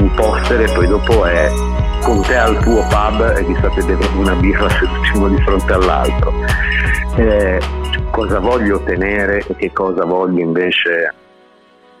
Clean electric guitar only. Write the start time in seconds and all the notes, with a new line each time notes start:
Already playing: F#3
0.00 B3 D#4
0.05 G#4
0.64 F#3 B3
0.70 D#4 G#4
1.23 F#3 B3
1.28 D#4 F#4
1.75 F#3 B3
1.81 D#4 G#4
2.43 F#3 B3
2.48 D#4 G#4
3.02 F#3 B3
3.07 D#4 F#4
3.55 F#3 B3
3.61 D#4 G#4
4.23 F#3 B3
4.28 D#4 G#4
4.81 F#3 B3
4.86 D#4 F#4
5.35 F#3 B3
5.40 D#4 G#4
6.01 F#3 B3
6.06 D#4 G#4
6.84 F#3 B3 D#4 G#4
7.13 E3 B3
7.18 D#4 F#4
7.81 E3 B3
7.86 D#4 F#4
8.40 E3 B3
8.45 D#4 F#4
8.92 E3 B3
8.98 D#4 F#4
9.59 E3 B3
9.64 D#4 F#4
10.19 E3 B3
10.24 D#4 F#4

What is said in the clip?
un poster e poi dopo è con te al tuo pub e vi state bevendo una birra seduti uno di fronte all'altro. Eh, cosa voglio ottenere e che cosa voglio invece